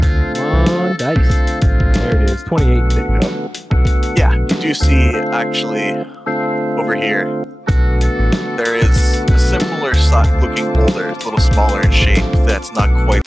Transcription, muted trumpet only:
0.02 F4
0.35 A4
0.98 A4
1.62 F4
7.68 F#4
8.02 A4
8.64 A4
9.30 B4
9.60 A4

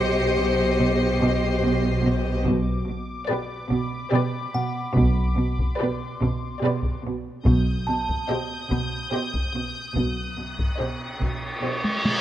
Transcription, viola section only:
Already playing: G4
3.30 G4
4.13 G4
5.80 G4
6.64 G4
8.30 G4
9.13 G4
10.80 G4
11.64 G4

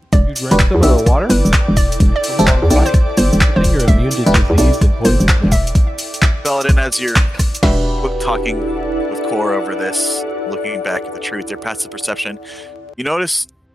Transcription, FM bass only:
0.13 E1
0.51 E1
0.75 E2
0.83 B1
1.30 G1
1.45 E1
1.68 E1
2.00 E1
2.39 E1
2.62 E2
2.71 B1
3.17 G1
3.33 E1
3.56 E1
3.88 E1
4.26 E1
4.50 E2
4.58 B1
5.05 G1
5.20 E1
5.44 E1
7.63 E1

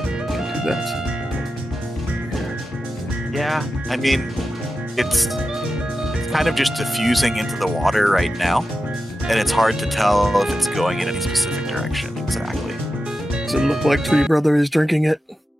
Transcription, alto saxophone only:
0.06 A#4
0.21 D#5
0.39 F5
4.98 D#5
5.14 A#4
5.30 D#5
5.48 D#5
5.64 A#4
5.81 D#5
5.98 D#5
6.15 A#4
6.33 D#5
6.50 F5
9.23 F4
9.36 G#4
9.48 A#4
9.63 C#5
10.14 A#4
10.39 G#4
10.65 G#4
10.75 F4
11.02 A#4
13.06 G#4
13.20 A#4
13.33 C#5
13.48 D#5
13.97 C#5
14.08 C#5

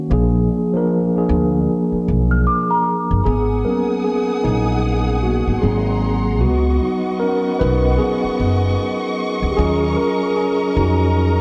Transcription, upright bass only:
0.11 A#1
1.29 D2
1.92 muted upright bass stroke
2.08 B1
3.11 G1
3.26 G#1
4.45 A#1
5.47 G#1
5.63 G#1
6.42 C#2
7.61 B1
8.24 muted upright bass stroke
8.40 F#1
9.42 D2
9.58 D#2
10.77 F2

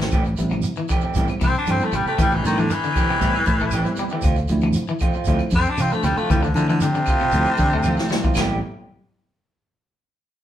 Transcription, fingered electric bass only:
Already playing: A1
0.13 A1
0.38 A1
1.04 muted fingered electric bass stroke
1.16 A1
1.42 C2
1.68 G2
1.92 A1
2.06 muted fingered electric bass stroke
2.18 A1
2.44 A2
3.21 A1
3.47 A2
3.61 A1
4.24 D2
4.50 D2
5.14 muted fingered electric bass stroke
5.27 D2
5.52 F2
5.78 C3
6.03 D2
6.17 muted fingered electric bass stroke
6.30 D2
6.55 D3
7.33 D2
7.59 D3
7.72 D2
8.36 A1

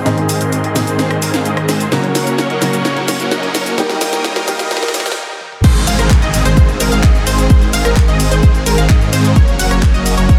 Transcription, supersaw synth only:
0.06 D#3 G#3 C4 G#4 C5
0.29 D#3 G#3 C4 G#4 F5
0.41 D#3 G#3 C4 G#4 A#4
0.64 D#3 G#3 C4 G#4 D#5
0.87 D#3 G#3 C4 G#4 C5
0.99 D#3 G#3 C4 G#4 C5
1.22 D#3 G#3 C4 G#4 A#4
1.34 D#3 G#3 C4 G#4 F5
1.45 D#3 G#3 C4 G#4 D#5
1.69 D#3 G#3 C4 G#4 C5
1.92 F#3 A#3 C#4 A#4 C#5
2.15 F#3 A#3 C#4 A#4 F#5
2.27 F#3 A#3 C#4 A#4 C#5
2.50 F#3 A#3 C#4 A#4 D#5
2.73 F#3 A#3 C#4 A#4 C#5
2.85 F#3 A#3 C#4 A#4 C#5
3.08 F#3 A#3 C#4 A#4 C#5
3.20 F#3 A#3 C#4 A#4 F#5
3.31 F#3 A#3 C#4 A#4 D#5
3.55 F#3 A#3 C#4 A#4 C#5
3.78 G3 A#3 D#4 A#4 D#5
4.01 G3 A#3 D#4 A#4 G5
4.13 G3 A#3 D#4 A#4 C#5
4.36 G3 A#3 D#4 A#4 F5
4.59 G3 A#3 D#4 A#4 D#5
4.71 G3 A#3 D#4 A#4 D#5
4.94 G3 A#3 D#4 A#4 C#5
5.06 G3 A#3 D#4 A#4 G5
5.64 D#3 G#3 C4 G#4 C5
5.87 D#3 G#3 C4 G#4 F5
5.99 D#3 G#3 C4 G#4 A#4
6.22 D#3 G#3 C4 G#4 D#5
6.45 D#3 G#3 C4 G#4 C5
6.57 D#3 G#3 C4 G#4 C5
6.80 D#3 G#3 C4 G#4 A#4
6.92 D#3 G#3 C4 G#4 F5
7.04 D#3 G#3 C4 G#4
7.27 D#3 G#3 C4 G#4 C5
7.50 D#3 G#3 C4 G#4 C5
7.73 D#3 G#3 C4 G#4 F5
7.85 D#3 G#3 C4 G#4 A#4
8.08 D#3 G#3 C4 G#4 D#5
8.31 D#3 G#3 C4 G#4 C5
8.43 D#3 G#3 C4 G#4
8.66 D#3 G#3 C4 G#4 A#4
8.78 D#3 G#3 C4 G#4 F5
8.90 D#3 G#3 C4 G#4 D#5
9.13 D#3 G#3 C4 G#4 C5
9.36 F#3 A#3 C#4 A#4 C#5
9.60 F#3 A#3 C#4 A#4 F#5
9.71 F#3 A#3 C#4 A#4 C#5
9.94 F#3 A#3 C#4 A#4 D#5
10.18 F#3 A#3 C#4 A#4 C#5
10.29 F#3 A#3 C#4 A#4 C#5

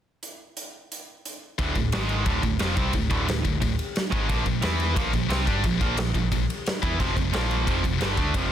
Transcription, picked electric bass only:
1.59 D1
1.75 D1
1.95 G#1
2.26 D1
2.43 D1
2.60 F1
2.77 C2
2.94 D1
3.11 D1
3.28 D1
3.45 D1
3.63 D1
4.12 G#1
4.30 A#1
4.46 A#1
4.63 E2
4.96 A#1
5.14 A#1
5.29 C2
5.47 G2
5.64 A#1
5.81 A#1
5.96 A#1
6.14 A#1
6.31 A#1
6.83 E2
7.00 F1
7.16 F1
7.34 A#1
7.67 F1
7.84 F1
8.02 G1
8.18 D2
8.34 F1

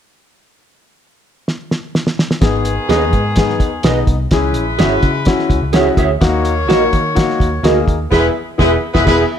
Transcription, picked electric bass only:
2.42 G#1
2.89 D#2
3.13 G#2
3.60 D#2
3.84 B1
4.08 C2
4.31 C#2
4.56 A#1
4.80 G#1
5.03 C#3
5.50 C#2
5.62 C#2
5.97 D2
6.22 D#2
6.69 A#1
6.93 D#3
7.40 D#2
7.63 D2
7.88 D#2
8.12 E1
8.59 E1
8.95 E1
9.07 E1

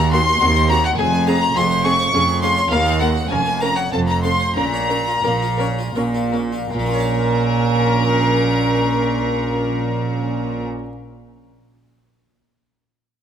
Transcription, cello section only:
Already playing: D#2
0.41 D#2
0.98 F2
1.55 F2
2.13 F2
2.71 D#2
3.31 F2
3.92 F2
4.56 A#2
5.24 A#2
5.95 A#2
6.72 A#2

